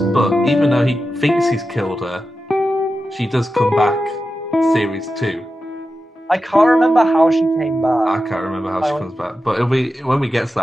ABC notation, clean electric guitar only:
X:1
M:4/4
L:1/16
Q:"Swing 16ths" 1/4=74
K:Gmix
V:1 name="Clean electric guitar"
z F D2 z2 F z4 z G2 z2 | z B ^G2 z2 E z8 z | E12 z4 |]